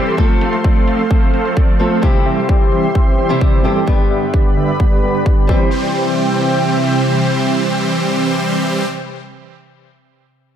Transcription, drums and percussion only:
0.18 kick, closed hi-hat
0.30 closed hi-hat
0.41 closed hi-hat
0.53 closed hi-hat
0.64 kick, closed hi-hat
0.76 closed hi-hat
0.88 closed hi-hat
0.99 closed hi-hat
1.11 kick, closed hi-hat
1.22 closed hi-hat
1.34 closed hi-hat
1.45 closed hi-hat
1.57 kick, closed hi-hat
1.68 closed hi-hat
1.80 closed hi-hat
2.03 kick
2.14 closed hi-hat
2.26 closed hi-hat
2.38 closed hi-hat
2.49 kick
2.61 closed hi-hat
2.72 closed hi-hat
2.84 closed hi-hat
2.95 kick
3.07 closed hi-hat
3.18 closed hi-hat
3.30 closed hi-hat
3.41 kick
3.53 closed hi-hat
3.88 kick
4.11 closed hi-hat
4.22 closed hi-hat
4.34 kick
4.45 closed hi-hat
4.57 closed hi-hat
4.68 closed hi-hat
4.80 kick
5.03 closed hi-hat
5.26 kick
5.49 kick

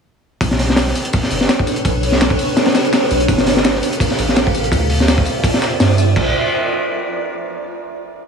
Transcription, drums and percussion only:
0.41 kick, open hi-hat, tambourine
0.51 snare, closed hi-hat
0.59 snare, open hi-hat
0.70 snare
0.76 snare, open hi-hat, tambourine
0.87 snare
0.95 open hi-hat, tambourine
1.05 closed hi-hat
1.13 kick, open hi-hat, tambourine
1.23 snare
1.30 open hi-hat, tambourine
1.41 snare
1.49 snare, open hi-hat, tambourine
1.59 kick
1.67 open hi-hat, tambourine
1.76 closed hi-hat
1.85 kick, open hi-hat, tambourine
2.03 open hi-hat, tambourine
2.12 snare
2.21 snare, open hi-hat, tambourine
2.30 kick
2.39 open hi-hat, tambourine
2.57 snare, open hi-hat, tambourine
2.66 snare, open hi-hat
2.75 snare, open hi-hat, tambourine
2.85 closed hi-hat
2.93 snare, open hi-hat, tambourine
3.03 snare
3.11 open hi-hat, tambourine
3.20 closed hi-hat
3.28 kick, open hi-hat, tambourine
3.38 snare, closed hi-hat
3.47 snare, open hi-hat
3.56 snare
3.65 snare, open hi-hat, tambourine
3.74 snare
3.83 open hi-hat, tambourine
3.93 closed hi-hat
4.00 kick, open hi-hat, tambourine
4.11 snare
4.19 open hi-hat, tambourine
4.29 snare
4.36 snare, open hi-hat, tambourine
4.47 kick
4.54 open hi-hat, tambourine
4.64 closed hi-hat
4.72 kick, open hi-hat, tambourine
4.90 open hi-hat
5.00 snare
5.08 snare, open hi-hat, tambourine
5.18 kick
5.25 open hi-hat, tambourine
5.44 kick, open hi-hat, tambourine
5.54 snare
5.62 snare, tambourine
5.80 snare, open hi-hat, tambourine
5.98 tambourine
6.16 kick, crash

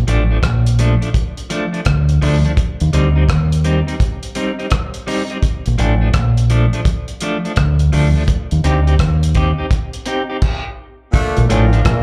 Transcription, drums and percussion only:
0.08 closed hi-hat
0.43 kick, cross-stick, closed hi-hat
0.66 closed hi-hat
0.79 closed hi-hat
1.02 closed hi-hat
1.14 kick, closed hi-hat
1.37 closed hi-hat
1.50 closed hi-hat
1.74 closed hi-hat
1.85 kick, cross-stick, closed hi-hat
2.09 closed hi-hat
2.22 open hi-hat
2.45 closed hi-hat
2.57 kick, closed hi-hat
2.80 closed hi-hat
2.93 closed hi-hat
3.29 kick, cross-stick, closed hi-hat
3.52 closed hi-hat
3.64 closed hi-hat
3.88 closed hi-hat
4.00 kick, closed hi-hat
4.23 closed hi-hat
4.35 closed hi-hat
4.59 closed hi-hat
4.70 kick, cross-stick, closed hi-hat
4.94 closed hi-hat
5.08 open hi-hat
5.30 closed hi-hat
5.43 kick, closed hi-hat
5.66 closed hi-hat
5.79 closed hi-hat
6.14 kick, cross-stick, closed hi-hat
6.37 closed hi-hat
6.50 closed hi-hat
6.73 closed hi-hat
6.85 kick, closed hi-hat
7.08 closed hi-hat
7.21 closed hi-hat
7.45 closed hi-hat
7.56 kick, cross-stick, closed hi-hat
7.79 closed hi-hat
7.93 open hi-hat
8.28 kick, closed hi-hat
8.51 closed hi-hat
8.64 closed hi-hat
8.87 closed hi-hat
8.99 kick, cross-stick, closed hi-hat
9.23 closed hi-hat
9.35 kick, closed hi-hat
9.71 kick, closed hi-hat
9.93 closed hi-hat
10.06 closed hi-hat
10.42 kick, crash
11.14 kick, closed hi-hat
11.37 closed hi-hat
11.50 closed hi-hat
11.73 closed hi-hat
11.85 kick, cross-stick, closed hi-hat

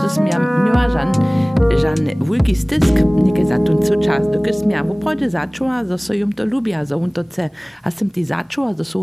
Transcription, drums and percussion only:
0.32 closed hi-hat
0.74 kick
1.14 closed hi-hat
1.57 kick
1.97 closed hi-hat
2.40 kick
2.82 kick, snare

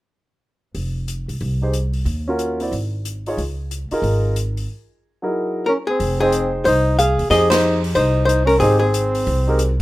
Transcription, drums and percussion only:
0.75 open hi-hat
1.08 closed hi-hat
1.29 open hi-hat
1.41 open hi-hat
1.73 closed hi-hat
1.93 open hi-hat
2.06 open hi-hat
2.39 closed hi-hat
2.60 open hi-hat
2.73 open hi-hat
3.05 closed hi-hat
3.26 open hi-hat
3.38 open hi-hat
3.71 closed hi-hat
3.91 open hi-hat
4.04 open hi-hat
4.36 closed hi-hat
4.57 open hi-hat
6.00 open hi-hat
6.32 closed hi-hat
6.66 open hi-hat
6.99 closed hi-hat
7.19 open hi-hat
7.31 snare, open hi-hat
7.51 snare, ride
7.84 open hi-hat
7.96 open hi-hat
8.29 closed hi-hat
8.49 open hi-hat
8.60 open hi-hat
8.94 closed hi-hat
9.15 open hi-hat
9.27 open hi-hat
9.59 closed hi-hat

